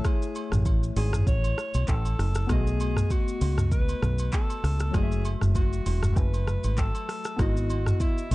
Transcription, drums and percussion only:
0.05 kick loud
0.05 cross-stick loud
0.05 high agogo medium
0.05 shaker medium
0.22 shaker medium
0.35 high agogo medium
0.35 shaker medium
0.52 cross-stick medium
0.52 mid tom loud
0.52 shaker medium
0.65 kick loud
0.65 high agogo medium
0.65 shaker medium
0.83 shaker soft
0.97 open hi-hat medium
0.97 high agogo medium
0.97 shaker medium
1.13 cross-stick loud
1.13 mid tom medium
1.13 shaker medium
1.27 kick loud
1.27 shaker medium
1.44 high agogo medium
1.44 shaker medium
1.58 cross-stick medium
1.58 shaker medium
1.74 high agogo medium
1.74 shaker medium
1.88 kick medium
1.88 clap medium
1.88 low woodblock medium
1.88 shaker medium
2.05 high agogo medium
2.05 shaker medium
2.19 cross-stick medium
2.19 open hi-hat medium
2.19 shaker soft
2.35 cross-stick medium
2.35 shaker loud
2.49 kick loud
2.49 cross-stick loud
2.49 high agogo medium
2.49 shaker medium
2.67 shaker medium
2.80 high agogo medium
2.80 shaker medium
2.97 cross-stick medium
2.97 mid tom loud
2.97 shaker medium
3.10 kick loud
3.10 high agogo medium
3.10 shaker medium
3.28 shaker medium
3.41 open hi-hat medium
3.41 high agogo medium
3.41 shaker medium
3.58 cross-stick medium
3.58 mid tom medium
3.58 shaker loud
3.71 kick loud
3.71 shaker medium
3.89 high agogo medium
3.89 shaker medium
4.02 cross-stick medium
4.02 mid tom medium
4.02 shaker medium
4.18 high agogo medium
4.18 shaker medium
4.32 kick medium
4.32 clap medium
4.32 low woodblock medium
4.32 shaker medium
4.50 high agogo medium
4.50 shaker medium
4.64 cross-stick medium
4.64 open hi-hat medium
4.64 shaker soft
4.80 cross-stick medium
4.80 shaker loud
4.94 kick loud
4.94 cross-stick loud
4.94 high agogo medium
4.94 shaker medium
5.12 shaker medium
5.25 high agogo medium
5.25 shaker medium
5.41 cross-stick medium
5.41 mid tom loud
5.41 shaker medium
5.55 kick loud
5.55 high agogo medium
5.55 shaker medium
5.73 shaker medium
5.86 open hi-hat medium
5.86 high agogo medium
5.86 shaker medium
6.03 cross-stick medium
6.03 mid tom medium
6.03 shaker loud
6.16 kick loud
6.16 shaker medium
6.34 high agogo medium
6.34 shaker medium
6.48 cross-stick medium
6.48 mid tom medium
6.48 shaker medium
6.64 high agogo medium
6.64 shaker medium
6.77 kick medium
6.77 clap medium
6.77 low woodblock medium
6.77 shaker medium
6.95 high agogo medium
6.95 shaker medium
7.09 cross-stick medium
7.09 open hi-hat medium
7.09 shaker soft
7.24 cross-stick medium
7.24 shaker loud
7.39 kick loud
7.39 cross-stick loud
7.39 high agogo medium
7.39 shaker medium
7.57 shaker medium
7.70 high agogo medium
7.70 shaker medium
7.86 cross-stick medium
7.86 mid tom loud
7.86 shaker medium
8.00 kick loud
8.00 high agogo medium
8.00 shaker medium
8.18 shaker medium
8.31 open hi-hat medium
8.31 high agogo medium
8.31 shaker medium

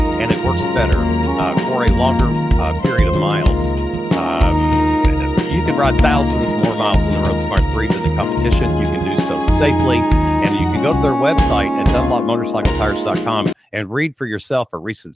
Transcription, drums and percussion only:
0.12 closed hi-hat medium
0.29 snare loud
0.29 muted conga soft
0.44 closed hi-hat soft
0.44 high conga medium
0.60 open hi-hat medium
0.60 muted conga soft
0.60 low conga medium
0.77 closed hi-hat medium
0.92 kick loud
0.92 closed hi-hat loud
1.09 closed hi-hat soft
1.09 high conga medium
1.23 closed hi-hat medium
1.23 muted conga soft
1.40 closed hi-hat medium
1.40 high conga medium
1.56 snare loud
1.56 muted conga soft
1.72 closed hi-hat medium
1.87 kick medium
1.87 closed hi-hat medium
1.87 low conga medium
2.04 snare soft
2.04 closed hi-hat medium
2.19 kick medium
2.19 closed hi-hat loud
2.19 low conga medium
2.35 closed hi-hat medium
2.51 kick medium
2.51 closed hi-hat medium
2.51 muted conga soft
2.51 high conga medium
2.66 closed hi-hat medium
2.83 snare loud
2.83 muted conga soft
2.98 kick medium
2.98 closed hi-hat soft
2.98 high conga medium
3.13 closed hi-hat medium
3.13 muted conga soft
3.13 low conga medium
3.31 closed hi-hat medium
3.46 kick loud
3.46 closed hi-hat loud
3.46 muted conga soft
3.62 closed hi-hat soft
3.62 high conga medium
3.77 closed hi-hat medium
3.77 muted conga soft
3.93 closed hi-hat soft
3.93 high conga medium
4.11 snare loud
4.26 closed hi-hat medium
4.40 kick medium
4.40 closed hi-hat medium
4.40 muted conga soft
4.40 low conga medium
4.58 closed hi-hat medium
4.72 closed hi-hat loud
4.72 muted conga soft
4.72 low conga medium
4.88 closed hi-hat medium
5.04 kick medium
5.04 closed hi-hat medium
5.04 muted conga soft
5.04 high conga medium
5.21 closed hi-hat medium
5.36 snare loud
5.36 muted conga soft
5.51 closed hi-hat soft
5.51 high conga medium
5.67 open hi-hat medium
5.67 muted conga soft
5.67 low conga medium
5.83 closed hi-hat medium
5.99 kick loud
5.99 closed hi-hat loud
6.16 closed hi-hat soft
6.16 high conga medium
6.30 closed hi-hat medium
6.47 closed hi-hat medium
6.47 high conga medium
6.63 snare loud
6.63 muted conga soft
6.78 closed hi-hat medium
6.94 kick medium
6.94 closed hi-hat medium
6.94 muted conga soft
6.94 low conga medium
7.10 snare soft
7.10 closed hi-hat medium
7.25 closed hi-hat loud
7.25 muted conga soft
7.25 low conga medium
7.41 closed hi-hat medium
7.57 kick medium
7.57 closed hi-hat medium
7.57 muted conga soft
7.57 high conga medium
7.73 closed hi-hat medium
7.90 snare loud
8.04 closed hi-hat soft
8.04 high conga medium
8.20 open hi-hat medium
8.20 low conga medium
8.37 closed hi-hat medium
8.52 kick loud
8.52 closed hi-hat loud
8.69 closed hi-hat soft
8.69 high conga medium
8.85 closed hi-hat medium
8.85 muted conga soft
9.01 closed hi-hat medium
9.01 high conga medium
9.18 snare loud
9.33 closed hi-hat medium
9.48 kick medium
9.48 closed hi-hat medium
9.48 low conga medium
9.65 snare soft
9.65 closed hi-hat medium
9.79 closed hi-hat loud
9.79 low conga medium
9.95 closed hi-hat medium
10.11 kick medium
10.11 closed hi-hat medium
10.11 high conga medium
10.27 closed hi-hat medium
10.45 snare loud
10.58 closed hi-hat soft
10.58 high conga medium
10.75 open hi-hat medium
10.75 low conga medium
10.92 closed hi-hat medium
11.38 kick loud
11.38 snare loud
11.38 crash medium
11.86 kick loud
11.86 snare loud
12.65 kick loud
12.65 snare loud
12.65 crash medium
13.14 snare medium
13.46 snare loud

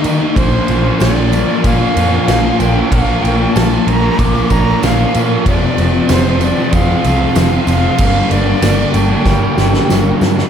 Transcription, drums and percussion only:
0.04 tambourine medium
0.04 crash medium
0.36 kick loud
0.36 crash medium
0.68 tambourine soft
0.68 crash medium
1.00 snare loud
1.00 tambourine medium
1.00 crash medium
1.32 tambourine medium
1.32 crash medium
1.64 kick loud
1.64 tambourine medium
1.64 crash medium
1.97 tambourine medium
1.97 crash medium
2.28 snare loud
2.28 tambourine medium
2.28 crash medium
2.60 tambourine medium
2.60 crash medium
2.92 kick loud
2.92 crash medium
3.25 crash medium
3.56 snare loud
3.56 tambourine medium
3.56 crash medium
3.88 crash medium
4.19 kick loud
4.19 tambourine medium
4.19 crash medium
4.50 kick medium
4.50 tambourine medium
4.50 crash medium
4.83 snare loud
4.83 tambourine medium
4.83 crash medium
5.14 tambourine medium
5.14 crash medium
5.46 kick loud
5.46 crash medium
5.78 tambourine soft
5.78 crash medium
6.09 snare loud
6.09 tambourine medium
6.09 crash medium
6.41 tambourine medium
6.41 crash medium
6.73 kick loud
6.73 tambourine medium
6.73 crash medium
7.04 tambourine medium
7.04 crash medium
7.35 snare loud
7.35 tambourine loud
7.35 crash medium
7.67 tambourine medium
7.67 crash medium
7.98 kick loud
7.98 tambourine soft
7.98 crash loud
8.31 tambourine soft
8.31 crash medium
8.62 snare loud
8.62 tambourine loud
8.62 crash medium
8.94 tambourine medium
8.94 crash medium
9.25 kick loud
9.25 snare medium
9.25 tambourine medium
9.58 snare medium
9.58 tambourine medium
9.73 snare medium
9.90 snare loud
9.90 tambourine loud
10.21 snare loud
10.21 tambourine medium
10.38 snare loud

